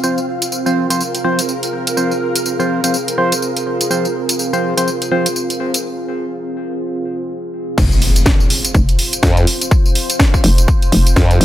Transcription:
0.00 0.19 F3 medium
0.00 5.84 C4 medium
0.00 7.74 C4 medium
0.00 0.19 C4 medium
0.00 5.84 F4 medium
0.00 7.74 F4 medium
0.00 0.19 F4 medium
0.00 7.77 G#4 medium
0.00 5.84 A#4 medium
0.00 0.19 C5 medium
0.00 5.84 F5 medium
0.00 tambourine medium
0.18 tambourine soft
0.42 closed hi-hat medium
0.42 tambourine medium
0.52 tambourine soft
0.66 0.87 F3 medium
0.66 0.87 C4 medium
0.66 0.87 F4 medium
0.66 0.87 C5 loud
0.66 tambourine soft
0.90 1.03 F3 medium
0.90 1.03 C4 medium
0.90 1.03 F4 medium
0.90 1.03 C5 medium
0.90 closed hi-hat medium
0.90 tambourine medium
1.01 tambourine medium
1.15 closed hi-hat soft
1.15 tambourine soft
1.24 1.40 F3 medium
1.24 1.40 C4 medium
1.24 1.40 F4 medium
1.24 1.40 C5 loud
1.39 closed hi-hat medium
1.39 tambourine medium
1.49 tambourine soft
1.63 closed hi-hat soft
1.63 tambourine soft
1.87 closed hi-hat medium
1.87 tambourine medium
1.97 2.13 F3 medium
1.97 2.13 C4 medium
1.97 2.13 F4 medium
1.97 2.13 C5 medium
1.97 tambourine medium
2.11 tambourine soft
2.35 closed hi-hat medium
2.35 tambourine medium
2.46 tambourine medium
2.60 2.80 F3 medium
2.60 2.80 C4 medium
2.60 2.80 F4 medium
2.60 2.80 C5 medium
2.60 tambourine soft
2.84 2.96 F3 medium
2.84 2.96 C4 medium
2.84 2.96 F4 medium
2.84 2.96 C5 medium
2.84 closed hi-hat medium
2.84 tambourine medium
2.94 tambourine medium
3.08 closed hi-hat soft
3.08 tambourine soft
3.18 3.34 F3 medium
3.18 3.34 C4 medium
3.18 3.34 F4 medium
3.18 3.34 C5 loud
3.32 closed hi-hat medium
3.32 tambourine medium
3.42 tambourine medium
3.57 closed hi-hat soft
3.57 tambourine soft
3.81 closed hi-hat medium
3.81 tambourine medium
3.91 4.06 F3 medium
3.91 4.06 C4 medium
3.91 4.06 F4 medium
3.91 4.06 C5 medium
3.91 tambourine medium
4.05 tambourine soft
4.29 closed hi-hat medium
4.29 tambourine medium
4.39 tambourine medium
4.53 4.74 F3 medium
4.53 4.74 C4 medium
4.53 4.74 F4 medium
4.53 4.74 C5 loud
4.53 tambourine soft
4.77 4.90 F3 medium
4.77 4.90 C4 medium
4.77 4.90 F4 medium
4.77 4.90 C5 medium
4.77 closed hi-hat medium
4.77 tambourine medium
4.88 tambourine medium
5.02 closed hi-hat medium
5.02 tambourine soft
5.12 5.27 F3 medium
5.12 5.27 C4 medium
5.12 5.27 F4 medium
5.12 5.27 C5 loud
5.26 closed hi-hat medium
5.26 tambourine medium
5.36 tambourine medium
5.50 closed hi-hat soft
5.50 tambourine soft
5.74 closed hi-hat medium
5.74 tambourine medium
7.78 8.25 F1 medium
7.78 11.45 C4 medium
7.78 11.45 F4 medium
7.78 11.45 C5 medium
7.78 kick loud
7.78 crash loud
7.78 tambourine medium
7.78 impact medium
7.92 tambourine soft
8.02 open hi-hat loud
8.16 closed hi-hat medium
8.16 tambourine medium
8.26 kick loud
8.26 snare loud
8.26 tambourine medium
8.40 11.45 C5 medium
8.40 tambourine soft
8.50 open hi-hat loud
8.65 closed hi-hat medium
8.65 tambourine medium
8.74 8.97 F1 loud
8.74 kick loud
8.74 tambourine medium
8.89 closed hi-hat medium
8.89 tambourine soft
8.99 open hi-hat loud
9.13 closed hi-hat medium
9.13 tambourine medium
9.23 9.46 F2 medium
9.23 kick loud
9.23 snare loud
9.23 tambourine medium
9.37 closed hi-hat medium
9.37 tambourine soft
9.47 open hi-hat loud
9.61 closed hi-hat medium
9.61 tambourine medium
9.71 kick loud
9.71 tambourine medium
9.86 tambourine soft
9.95 open hi-hat loud
10.10 closed hi-hat medium
10.10 tambourine medium
10.20 kick loud
10.20 snare loud
10.20 tambourine medium
10.34 kick medium
10.34 tambourine soft
10.44 10.66 F1 loud
10.44 open hi-hat loud
10.58 closed hi-hat medium
10.58 tambourine medium
10.68 kick loud
10.68 tambourine medium
10.82 closed hi-hat medium
10.82 tambourine soft
10.92 11.15 F1 loud
10.92 open hi-hat loud
11.06 closed hi-hat medium
11.06 tambourine medium
11.16 11.39 F2 medium
11.16 kick loud
11.16 snare loud
11.16 tambourine medium
11.31 closed hi-hat medium
11.31 tambourine soft
11.41 11.45 F1 medium
11.41 open hi-hat loud

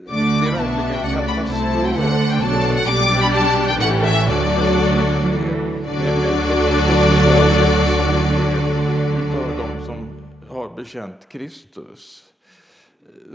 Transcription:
0.10 0.55 D2 soft
0.10 0.56 D3 soft
0.10 0.55 A3 soft
0.10 0.55 D4 soft
0.10 0.55 F#4 soft
0.10 0.54 D5 soft
0.10 0.44 D6 medium
0.47 0.58 B5 medium
0.58 1.04 B1 soft
0.58 1.04 B2 soft
0.58 1.04 B3 soft
0.58 1.49 D4 soft
0.58 1.49 F#4 soft
0.58 1.04 E5 soft
0.58 0.93 A5 medium
0.94 1.05 G5 soft
1.04 1.50 C#2 soft
1.04 1.50 C#3 soft
1.04 1.50 A3 soft
1.04 1.51 D5 soft
1.04 1.12 F#5 medium
1.28 1.36 B5 medium
1.49 1.96 C2 medium
1.49 1.96 C3 medium
1.49 2.41 A3 soft
1.49 1.97 E4 soft
1.49 1.95 A4 soft
1.49 2.40 C5 soft
1.49 1.85 A5 medium
1.87 1.98 G5 medium
1.96 2.42 D2 medium
1.96 2.42 D3 medium
1.96 2.42 D4 medium
1.96 2.40 A4 soft
1.96 2.30 F#5 medium
2.31 2.42 G5 medium
2.41 2.86 B1 medium
2.41 2.87 B2 medium
2.41 2.87 F#3 medium
2.41 2.87 D4 medium
2.41 2.87 A4 medium
2.41 2.87 D5 medium
2.41 2.76 A5 medium
2.76 2.88 F#5 medium
2.87 3.76 B1 medium
2.87 3.77 B2 medium
2.87 3.77 G3 medium
2.87 3.77 D4 medium
2.87 3.77 G4 medium
2.87 3.77 D5 medium
2.87 3.22 D6 loud
3.21 3.26 B5 medium
3.33 3.68 A5 medium
3.69 3.74 G5 medium
3.79 4.30 A1 medium
3.79 4.30 A2 medium
3.79 4.29 E3 medium
3.79 4.29 C#4 medium
3.79 4.29 G4 medium
3.79 4.28 A4 medium
3.79 3.88 F#5 medium
4.04 4.29 E5 medium
4.29 5.64 D2 medium
4.29 4.77 D3 medium
4.29 5.64 F#3 medium
4.29 5.64 D4 medium
4.29 5.63 F#4 medium
4.29 5.61 A4 medium
4.29 5.32 D5 medium
4.82 5.18 A3 medium
5.22 5.34 F#3 medium
5.34 5.72 E3 medium
5.74 5.84 D3 medium
5.85 9.66 D2 medium
5.85 9.66 D3 medium
5.85 9.66 F#3 medium
5.85 9.67 D4 medium
5.85 9.66 F#4 medium
5.85 9.66 A4 medium
5.85 9.66 D5 medium

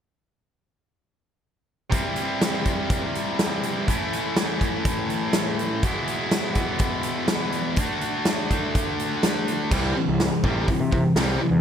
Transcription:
1.91 3.86 C3 medium
1.91 3.89 E3 medium
1.91 3.87 G3 medium
1.91 3.87 C4 medium
1.91 3.91 E4 medium
1.91 kick medium
1.91 closed hi-hat medium
2.16 closed hi-hat soft
2.41 snare medium
2.41 closed hi-hat medium
2.65 kick medium
2.65 closed hi-hat soft
2.90 kick loud
2.90 closed hi-hat medium
3.15 closed hi-hat medium
3.39 snare medium
3.39 closed hi-hat medium
3.63 closed hi-hat medium
3.88 5.82 A2 medium
3.88 5.82 E3 medium
3.88 5.83 A3 medium
3.88 5.83 C#4 medium
3.88 kick medium
3.88 closed hi-hat medium
3.92 5.84 E4 medium
4.13 closed hi-hat medium
4.36 snare medium
4.36 closed hi-hat medium
4.61 kick medium
4.61 closed hi-hat soft
4.85 kick medium
4.85 closed hi-hat medium
5.10 closed hi-hat soft
5.33 snare medium
5.33 closed hi-hat medium
5.59 closed hi-hat medium
5.83 7.77 E2 medium
5.83 7.77 B2 medium
5.83 7.77 E3 medium
5.83 7.78 G#3 medium
5.83 7.78 B3 medium
5.83 kick loud
5.83 closed hi-hat medium
5.87 7.78 E4 medium
6.08 closed hi-hat soft
6.31 snare loud
6.31 closed hi-hat medium
6.55 kick medium
6.55 closed hi-hat medium
6.79 kick loud
6.79 closed hi-hat medium
7.03 closed hi-hat medium
7.28 snare medium
7.28 closed hi-hat medium
7.52 closed hi-hat medium
7.76 9.71 D3 medium
7.76 9.71 A3 medium
7.76 9.72 D4 medium
7.76 kick medium
7.76 closed hi-hat medium
7.81 9.72 F#4 medium
8.01 closed hi-hat medium
8.25 snare medium
8.25 closed hi-hat medium
8.51 kick medium
8.51 closed hi-hat medium
8.75 kick medium
8.75 closed hi-hat medium
8.99 closed hi-hat soft
9.23 snare medium
9.23 closed hi-hat medium
9.48 closed hi-hat soft
9.71 9.92 C2 medium
9.71 9.95 C3 medium
9.71 9.95 E3 medium
9.71 9.95 G3 medium
9.71 kick medium
9.71 crash medium
9.96 10.19 C3 medium
9.96 10.18 E3 medium
10.08 10.29 C2 medium
10.20 10.43 C3 medium
10.20 10.43 E3 medium
10.20 snare medium
10.20 open hi-hat soft
10.44 10.65 A1 medium
10.44 10.67 C3 medium
10.44 10.68 E3 medium
10.44 10.68 G3 medium
10.44 kick medium
10.68 10.90 C3 medium
10.68 10.91 E3 medium
10.68 kick medium
10.68 open hi-hat soft
10.80 11.01 C3 medium
10.91 11.14 C3 medium
10.91 11.15 E3 medium
10.91 kick medium
11.16 11.37 C2 medium
11.16 11.40 C3 medium
11.16 11.40 E3 medium
11.16 11.41 G3 medium
11.16 snare medium
11.16 open hi-hat soft
11.41 11.61 C3 medium
11.41 11.61 E3 medium
11.51 11.61 E2 medium

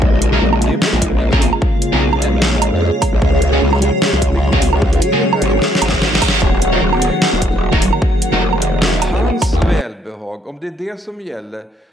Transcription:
0.00 0.40 A#1 loud
0.00 6.38 C#3 medium
0.00 6.38 G#3 medium
0.00 3.18 A#3 medium
0.00 3.19 F4 medium
0.00 9.81 G#4 medium
0.00 0.65 D#5 medium
0.00 kick loud
0.22 closed hi-hat medium
0.28 9.81 C#5 medium
0.32 0.37 C#4 medium
0.32 0.37 G#4 medium
0.32 0.37 A#4 loud
0.32 3.22 F5 medium
0.42 0.71 A#1 loud
0.53 low woodblock medium
0.62 closed hi-hat medium
0.82 snare loud
0.93 1.31 A#1 loud
1.02 kick medium
1.02 closed hi-hat medium
1.32 1.51 A#1 loud
1.32 1.37 C#4 medium
1.32 1.37 G#4 medium
1.32 1.37 A#4 medium
1.32 kick loud
1.42 open hi-hat medium
1.53 low woodblock medium
1.62 kick loud
1.82 closed hi-hat medium
1.93 2.48 B1 loud
1.93 1.97 C#4 medium
1.93 1.97 G#4 medium
1.93 1.97 A#4 loud
2.13 low woodblock medium
2.22 closed hi-hat medium
2.42 snare loud
2.48 2.71 A#1 loud
2.62 closed hi-hat medium
2.62 low woodblock medium
2.73 2.91 F2 medium
3.02 kick loud
3.02 open hi-hat medium
3.02 low woodblock medium
3.13 3.20 A#1 loud
3.22 3.60 C#2 loud
3.22 6.39 F#3 medium
3.22 9.58 F#4 medium
3.22 kick loud
3.42 closed hi-hat medium
3.53 3.57 C#4 medium
3.53 3.57 F#4 medium
3.53 3.57 G#4 loud
3.62 3.91 C#2 loud
3.73 low woodblock medium
3.82 closed hi-hat medium
4.02 snare loud
4.13 4.51 C#2 loud
4.22 kick medium
4.22 closed hi-hat medium
4.53 4.71 C#2 loud
4.53 4.57 C#4 medium
4.53 4.57 F#4 medium
4.53 4.57 G#4 loud
4.53 kick loud
4.61 9.81 F#5 loud
4.61 open hi-hat loud
4.73 5.00 C#2 loud
4.73 low woodblock medium
4.82 kick loud
4.93 closed hi-hat soft
5.02 closed hi-hat medium
5.13 5.17 C#4 medium
5.13 5.17 F#4 medium
5.13 5.17 G#4 loud
5.33 low woodblock medium
5.42 5.60 G#1 loud
5.42 closed hi-hat medium
5.62 snare medium
5.62 reverse cymbal medium
5.75 snare medium
5.82 6.20 G#1 loud
5.82 closed hi-hat medium
5.82 low woodblock medium
5.88 snare medium
5.93 kick medium
6.02 snare medium
6.15 snare loud
6.22 kick loud
6.22 open hi-hat loud
6.22 low woodblock medium
6.28 snare loud
6.42 6.80 D#1 loud
6.42 9.59 D#3 medium
6.42 9.59 F#3 medium
6.42 9.81 A#3 medium
6.42 kick loud
6.62 closed hi-hat medium
6.72 6.77 D#4 medium
6.72 6.77 F#4 medium
6.72 6.77 A#4 loud
6.82 7.11 D#1 loud
6.93 low woodblock medium
7.02 closed hi-hat medium
7.22 snare loud
7.33 7.71 D#1 loud
7.42 kick medium
7.42 closed hi-hat medium
7.72 7.91 D#1 loud
7.72 7.77 D#4 medium
7.72 7.77 F#4 medium
7.72 7.77 A#4 loud
7.72 kick loud
7.82 open hi-hat loud
7.93 low woodblock medium
8.02 kick loud
8.22 closed hi-hat medium
8.33 8.88 F1 loud
8.33 8.37 D#4 medium
8.33 8.37 F#4 medium
8.33 8.37 A#4 loud
8.53 low woodblock medium
8.62 closed hi-hat medium
8.82 snare loud
8.88 9.11 E1 loud
9.02 closed hi-hat medium
9.02 low woodblock medium
9.13 9.31 A#1 medium
9.42 kick loud
9.42 open hi-hat loud
9.42 low woodblock medium
9.53 9.60 D#2 loud
9.62 9.81 G#1 loud
9.62 9.81 B2 medium
9.62 9.81 G#3 medium
9.62 9.81 D#4 medium
9.62 9.81 F#4 loud
9.62 kick loud

